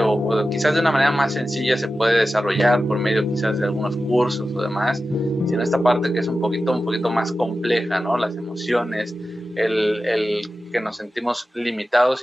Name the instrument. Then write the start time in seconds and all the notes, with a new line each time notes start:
tine electric piano
Already playing: C#3 G#3 D#4 E4 F#4 G#4 B4 F5
2.55 C#3 G#3 D#4
2.60 E4 F#4 B4
5.10 C#3 G#3 D#4 E4 F#4
5.15 A#4
5.40 F3
5.45 D#4
5.49 G4
5.53 G#4
5.57 A#4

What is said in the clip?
o, quizás de una manera más sencilla se puede desarrollar por medio quizás de algunos cursos o demás, sino esta parte que es un poquito, un poquito más compleja, ¿no? Las emociones, el, el que nos sentimos limitados